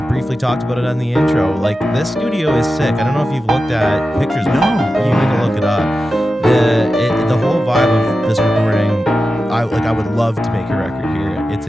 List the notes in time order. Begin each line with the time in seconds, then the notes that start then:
Already playing: D#2 D#3 D#5
0.15 G3 A#3 D#4
0.48 A#1 A#2
0.82 G3 A#3 D#4
1.15 D#2 D#3 D#4 G4 A#4
1.48 G3 A#3 D#4
1.64 D#5
1.80 A#1 A#2
2.15 G3 A#3 D#4 D5
2.47 D#2 D#3 G4 A#4 D#5
2.81 A#1 A#2
2.98 G#5
3.15 G3 A#3 D#4
3.48 D#2 D#3 G5
3.81 D#2 D#3 G4 A#4 D#5
4.14 G3 C#4 D#4
4.30 F5
4.46 A#1 A#2
4.62 G5
4.79 G3 C#4 D#4 F5
4.95 G#4 C5 D#5
5.12 G#1 G#2
5.46 G#3 C4 D#4
5.62 D5
5.78 D#2 D#3
6.11 G#3 C4 D#4 C5
6.43 A1 A2 D#4 F#4 A4
6.78 F#3 C4 D#4
6.93 D5
7.10 A1 A2
7.42 F#3 C4 D#4 C5
7.75 A1 A2 D5
8.06 F#3 C4 D#4
8.23 C5
8.38 A1 A2 D5
8.56 D#5
8.72 F#3 C4 D#4 D5
8.89 C5
9.06 A#1 A#2 D#4 G4 A#4
9.38 G3 A#3 D#4
9.71 D#2 D#3
10.05 G3 A#3 D#4
10.37 A#1 A#2
10.70 C2 C3
11.03 D#2 D#3
11.37 D2 D3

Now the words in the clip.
briefly talked about it on the intro. Like this studio is sick. I don't know if you've looked at pictures of it. You no, need to look it up. The it, the whole vibe of this recording, I like. I would love to make a record here. It's